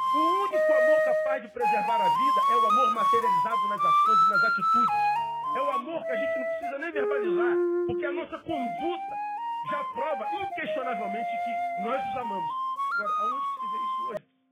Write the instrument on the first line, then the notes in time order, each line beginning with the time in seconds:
flute
0.00 C6
0.52 D#5
1.61 G#5
1.88 A#5
2.15 C6
2.43 C#6
2.70 D#6
2.96 C#6
3.23 B5
3.51 C6
3.78 D6
4.06 E6
4.34 F6
4.61 E6
4.88 G#5
5.16 A#5
5.44 C6
5.73 C#6
6.02 E5
6.62 F5
6.94 G#4
7.24 F4
8.50 F5
8.79 G5
9.09 G#5
9.38 A#5
9.66 C6
9.95 A#5
10.11 G5
10.23 G#5
10.39 G5
10.51 F5
10.66 D#5
10.81 F5
11.94 G5
12.22 A#5
12.50 C6
12.77 C#6
12.92 F6
13.04 D#6
13.32 C#6
13.58 C6
14.13 D#5